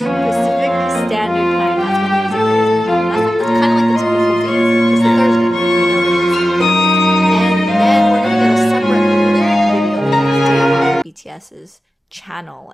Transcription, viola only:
\new Staff \with { instrumentName = "Viola" } { \time 2/4 \key f \phrygian \tempo 4 = 110 des'8 bes8 c'8 bes16 a16 | f'4 g'4 | a'4 f'8 a'8 | f'4 f'4 |
f'4 f'4 | \key des \major f'2 | ees'2 | ees'4 ges'4 |
f'4 ees'8 r8 | bes'2 | }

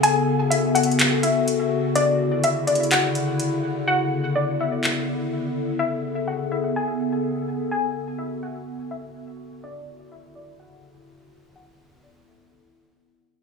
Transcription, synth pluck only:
\new Staff \with { instrumentName = "Synth pluck" } { \time 4/4 \key a \major \tempo 4 = 125 gis''4 e''8 fis''4 e''8 r4 | d''4 e''8 d''8 fis''2 | fis''4 d''8 e''4. r4 | e''4 fis''8 e''8 gis''2 |
gis''4 e''8 fis''4 e''8 r4 | d''4 e''8 d''8 fis''2 | fis''4 d''8 e''4. r4 | }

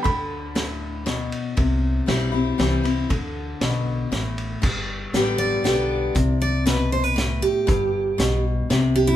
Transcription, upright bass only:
\new Staff \with { instrumentName = "Upright bass" } { \clef bass \time 3/4 \key g \major \tempo 4 = 118 d,2. | c,4 b,,4 c,4 | d,4 b,,4 a,,4 | g,,4 a,,4 b,,4 |
c,2. | g,,4 b,,4 c,4 | }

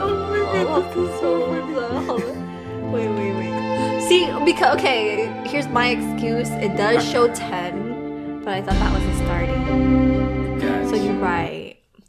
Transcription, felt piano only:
\new Staff \with { instrumentName = "Felt piano" } { \time 3/4 \key c \major \tempo 4 = 63 f,4 <c' f' a'>4 <c' f' a'>4 | a,4 <c' e' a'>4 <c' e' a'>4 | d,4 <d' f' a'>4 <d' f' a'>4 | c,4 <d' g' c''>4 <d' g' d''>4 | }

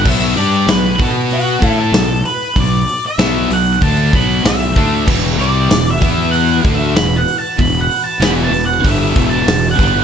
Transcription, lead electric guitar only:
\new Staff \with { instrumentName = "Lead electric guitar" } { \time 4/4 \key e \minor \tempo 4 = 96 e''8 d''8 b'8 a'8 fis'8. a'8. b'8 | d''8. e''8. fis''8 a''8 b''8 e''4 | r8 d''8~ \tuplet 3/2 { d''8 e''4 fis''8 fis''8 e''8 b''8 fis''8 a''8 } | \tuplet 3/2 { b''8 fis''8 a''8 b''8 a''8 fis''8 e''4 a''8~ a''8 fis''4 } | }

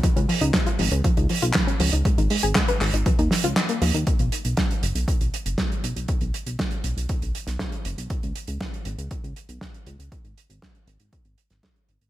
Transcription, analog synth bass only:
\new Staff \with { instrumentName = "Analog synth bass" } { \clef bass \time 4/4 \key b \lydian \tempo 4 = 119 r16 cis,16 r16 cis,16 r8 gis,,16 cis,16 r16 cis,16 r16 b,,16 r8 cis,16 cis,16 | r16 gis,,16 r16 gis,,16 r8 gis,,16 gis,,16 r16 dis,16 r16 cis,16 r8 dis,16 dis,16 | r16 b,,16 r16 b,,16 r8 fis,,16 b,,16 r16 b,,16 r16 fis,,16 r8 b,,16 b,,16 | r16 b,,16 r16 b,,16 r8 b,,16 b,,16 r16 b,,16 r16 b,,16 r8 fis,,16 b,,16 |
r16 cis,16 r16 cis,16 r8 gis,,16 cis,16 r16 cis,16 r16 b,,16 r8 cis,16 cis,16 | r16 gis,,16 r16 gis,,16 r8 gis,,16 gis,,16 r16 gis,,16 r16 gis,,16 r8 gis,,16 gis,,16 | }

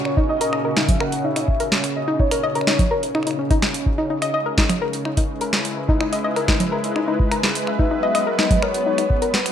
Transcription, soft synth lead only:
\new Staff \with { instrumentName = "Soft synth lead" } { \time 4/4 \key ees \phrygian \tempo 4 = 126 des''8 ees''4 fes''8 ges''8 fes''4 r8 | ees''8 des''2. r8 | r1 | r1 |
fes''4. ees''8 des''4. ces''8 | }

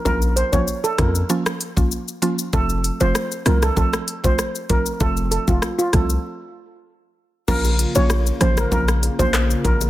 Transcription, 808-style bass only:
\new Staff \with { instrumentName = "808-style bass" } { \clef bass \time 4/4 \key bes \minor \tempo 4 = 97 bes,,8. bes,,16 r8 f,8 r2 | f,,8. f,,16 r8 c,8 r2 | f,,8. f,,16 r8 c,8 r2 | bes,,8. bes,,8. a,,8 bes,,8. bes,,8. a,,8 | }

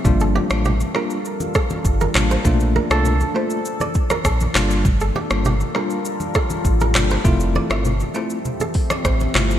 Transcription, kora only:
\new Staff \with { instrumentName = "Kora" } { \time 4/4 \key g \dorian \tempo 4 = 100 r16 a'16 g'16 r16 g'16 r16 bes'16 r8. a'16 r8 bes'16 r16 c''16 | r8 bes'16 a'16 r8 c''16 r8 d''16 r16 bes'16 a'8 r8 | r16 a'16 g'16 r16 g'16 r16 bes'16 r8. a'16 r8 bes'16 r16 c''16 | r8 d''16 e''16 r8 c''16 r8 a'16 r16 d''16 c''8 r8 | }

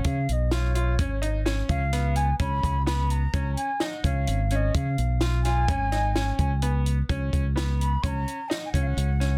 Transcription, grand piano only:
\new Staff \with { instrumentName = "Grand piano" } { \time 5/4 \key des \mixolydian \tempo 4 = 128 des'8 r8 f'8 f'8 des'8 ees'8 des'4 ces'4 | des'4 ces'4 des'4 ees'8 des'4 des'8~ | des'8 r8 f'8 f'8 des'8 ees'8 des'4 ces'4 | des'4 ces'4 des'4 ees'8 des'4 des'8 | }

